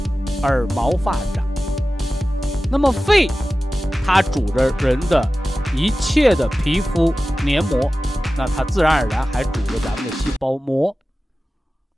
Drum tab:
HH |------o-----------o-----------o-----------o-----|------o-----------o-----------o-----------o-----|x--x--o--x--x--x--o--x--x--x--o--x--x--x--o--x--|x--x--o--x--x--x--o--x--x--x--o--x--x--x--o--x--|
CP |------------------------------------------------|------------------------------------------------|------------x-----------------------x-----------|------------x-----------------------x-----------|
SD |------------------------------------------------|------------------------------------------------|------------------------------------------------|------------------------------------------------|
BD |o-----------o-----------o-----------o-----------|o-----------o-----------o-----------o-----------|o-----------o-----------o-----------o-----------|o-----------o-----------o-----------o-----------|

HH |x--x--o--x--x--x--o--x--x--x--o--x--x--x--o--x--|x--x--o--x--x--x--o--x--x--x--o--x--x--x--o--x--|
CP |------------x-----------------------x-----------|------------x-----------------------x-----------|
SD |------------------------------------------------|------------------------o---o---o---o---o---o---|
BD |o-----------o-----------o-----------o-----------|o-----------o-----------o-----------------------|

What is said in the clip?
而毛发长”。那么肺，它主着人的一切的皮肤黏膜，那它自然而然还主着咱们的细胞膜